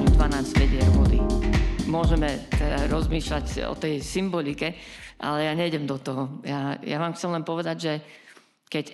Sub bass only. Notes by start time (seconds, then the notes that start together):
0.07 F1
0.81 F2
0.94 C2
1.30 F1
1.43 F1
2.04 C2
2.78 G1
2.91 G1
3.27 C2
3.40 C2
4.00 C2
4.74 G1
4.87 G1
5.23 C2
5.37 C2
5.48 D#2
5.61 G1
5.86 F2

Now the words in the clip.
ňu 12 vedier vody. Môžeme teda rozmýšľať o tej symbolike, ale ja nejdem do toho. Ja, ja vám chcem len povedať, že keď